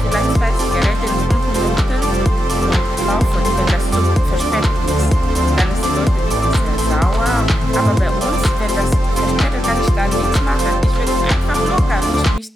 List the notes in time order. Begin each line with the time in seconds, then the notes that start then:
Already playing: A3 C4 E4
0.11 A1 E3 A3 C4 A4 D5 D6, open hi-hat, cabasa
0.24 closed hi-hat, cabasa
0.35 F1 F3 G3 C4 F4 G4 A4 C5 C6, kick, closed hi-hat, cabasa
0.47 closed hi-hat
0.59 F1 G3 C4 F4 A4 D5 D6, open hi-hat, cabasa
0.71 F1 G3 C4 F4 A4 D5 D6, cabasa
0.83 F1 G3 C4 F4 C6, kick, clap, closed hi-hat, cabasa
0.95 closed hi-hat
1.07 F1 G3 C4 F4 A4 C5 C6, open hi-hat, cabasa
1.19 closed hi-hat, cabasa
1.30 F1 G3 C4 F4 A4 C5 C6, kick, closed hi-hat, cabasa
1.42 closed hi-hat
1.54 F1 G3 C4 F4 A4 C5 C6, open hi-hat, cabasa
1.66 closed hi-hat, cabasa
1.78 F1 G3 C4 F4 A4 D5 D6, kick, clap, closed hi-hat, cabasa
1.90 closed hi-hat
2.02 F1 G3 C4 F4 A4 D5 D6, open hi-hat, cabasa
2.14 closed hi-hat, cabasa
2.26 F1 G3 C4 F4 A4 C5 C6, kick, closed hi-hat, cabasa
2.38 closed hi-hat
2.49 F1 G3 C4 F4 A4 D5 D6, open hi-hat, cabasa
2.61 F1 G3 C4 F4 A4 D5 D6, closed hi-hat, cabasa
2.73 F1 G3 C4 F4 A4 C5 C6, kick, clap, closed hi-hat, cabasa
2.85 closed hi-hat
2.97 F1 G3 C4 F4 A4 C5 C6, open hi-hat, cabasa
3.09 closed hi-hat, cabasa
3.21 F1 G3 C4 F4 A4 C5 C6, kick, closed hi-hat, cabasa
3.33 clap, closed hi-hat
3.45 F1 G3 C4 F4 A4 C5 C6, open hi-hat, cabasa
3.57 closed hi-hat, cabasa
3.68 F1 G3 A4 D6, kick, clap, closed hi-hat, cabasa
3.81 closed hi-hat
3.92 F2 G3 C4 F4 A4 D5 D6, open hi-hat, cabasa
4.04 closed hi-hat, cabasa
4.16 D2 D3 F3 A3 C4 D4 F4 C5 C6, kick, closed hi-hat, cabasa
4.28 closed hi-hat
4.40 D2 F3 C4 D4 A4 D5 D6, open hi-hat, cabasa
4.52 D2 F3 C4 D4 A4 D5 D6, closed hi-hat, cabasa
4.64 D2 F3 C4 C5 C6, kick, clap, closed hi-hat, cabasa
4.76 closed hi-hat
4.87 D2 F3 C4 D4 A4 C5 C6, open hi-hat, cabasa
5.00 closed hi-hat, cabasa
5.11 D2 F3 C4 D4 A4 C5 C6, kick, closed hi-hat, cabasa
5.23 closed hi-hat
5.35 D2 F3 C4 D4 A4 C5 C6, open hi-hat, cabasa
5.47 closed hi-hat, cabasa
5.59 D2 F3 D4 A4 D5 D6, kick, clap, closed hi-hat, cabasa
5.71 closed hi-hat
5.83 D2 F3 C4 D4 A4 D5 D6, open hi-hat, cabasa
5.95 closed hi-hat, cabasa
6.07 A1 E3 A3 C4 E4 A4 C5 C6, kick, closed hi-hat, cabasa
6.19 closed hi-hat
6.30 A1 E3 A3 C4 A4 D5 D6, open hi-hat, cabasa
6.42 A1 E3 A3 C4 A4 D5 D6, closed hi-hat, cabasa
6.54 A1 E3 A3 C4 A4 C5 C6, kick, clap, closed hi-hat, cabasa
6.66 closed hi-hat
6.78 A1 E3 A3 C4 A4 C5 C6, open hi-hat, cabasa
6.90 closed hi-hat, cabasa
7.02 A1 E3 A3 C4 A4 C5 C6, kick, closed hi-hat, cabasa
7.14 clap, closed hi-hat
7.26 A1 E3 A3 C4 A4 E5 E6, open hi-hat, cabasa
7.38 closed hi-hat, cabasa
7.49 A2 E3 A3 C4 A4 C6, kick, clap, closed hi-hat, high tom, cabasa
7.61 closed hi-hat, high tom
7.73 A2 E3 A3 C4 A4 C5 C6, open hi-hat, cabasa
7.85 closed hi-hat, mid tom, cabasa
7.97 F1 F3 G3 C4 F4 G4 A4 C5 C6, kick, closed hi-hat, cabasa
8.09 closed hi-hat
8.21 F1 G3 C4 F4 A4 D5 D6, open hi-hat, cabasa
8.33 F1 G3 C4 F4 A4 D5 D6, closed hi-hat, cabasa
8.45 F1 G3 C4 F4 A4 C5 C6, kick, clap, closed hi-hat, cabasa
8.57 closed hi-hat
8.69 F1 G3 C4 F4 A4 C5 C6, open hi-hat, cabasa
8.81 closed hi-hat, cabasa
8.92 F1 G3 C4 F4 A4 C5 C6, kick, closed hi-hat, cabasa
9.04 closed hi-hat
9.16 F1 G3 C4 F4 A4 C5 C6, open hi-hat, cabasa
9.28 closed hi-hat, cabasa
9.40 F1 G3 F4 D5 D6, kick, clap, closed hi-hat, cabasa
9.52 closed hi-hat
9.64 F1 G3 C4 F4 A4 D5 D6, open hi-hat, cabasa
9.76 closed hi-hat, cabasa
9.88 F1 G3 C4 F4 A4 C5 C6, kick, closed hi-hat, cabasa
9.99 closed hi-hat
10.11 F1 G3 C4 F4 A4 D5 D6, open hi-hat, cabasa
10.23 F1 G3 C4 F4 A4 D5 D6, closed hi-hat, cabasa
10.35 F1 G3 C4 F4 A4 C5 C6, kick, clap, closed hi-hat, cabasa
10.47 closed hi-hat
10.59 F1 G3 C4 F4 A4 C5 C6, open hi-hat, cabasa
10.71 closed hi-hat, cabasa
10.83 F1 G3 C4 F4 A4 C5 C6, kick, closed hi-hat, cabasa
10.95 clap, closed hi-hat
11.06 F1 G3 C4 F4 A4 C5 C6, open hi-hat, cabasa
11.18 closed hi-hat, cabasa
11.30 F2 C4 D6, kick, clap, closed hi-hat, cabasa
11.42 closed hi-hat
11.54 F1 G3 C4 F4 A4 D5 D6, open hi-hat, cabasa
11.66 closed hi-hat, cabasa
11.78 D2 D3 F3 A3 C4 D4 A4 C6, kick, closed hi-hat, cabasa
11.90 closed hi-hat
12.02 D2 F3 C4 D4 A4 D5 D6, open hi-hat, cabasa
12.14 D2 F3 C4 D4 A4 D5 D6, closed hi-hat, cabasa
12.25 D2 F3 C4 C5 C6, kick, clap, closed hi-hat, cabasa